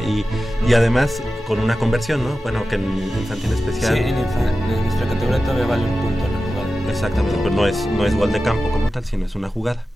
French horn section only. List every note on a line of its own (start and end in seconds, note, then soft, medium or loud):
2.81 3.41 C#4 medium
3.45 4.38 F#4 medium
4.38 4.68 D#4 medium
4.68 5.28 C#4 medium
5.29 6.20 C#4 medium
6.21 6.52 A3 medium
6.53 7.14 C#4 medium
7.14 8.04 F4 medium
8.07 8.36 E4 medium
8.37 8.89 D4 medium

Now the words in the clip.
Y, y además con una conversión, ¿no? Bueno, que en infantil especial. Sí, en, en nuestra categoría todavía vale un punto la jugada. Exactamente, pero no es, no es gol de campo como tal, sino es una jugada.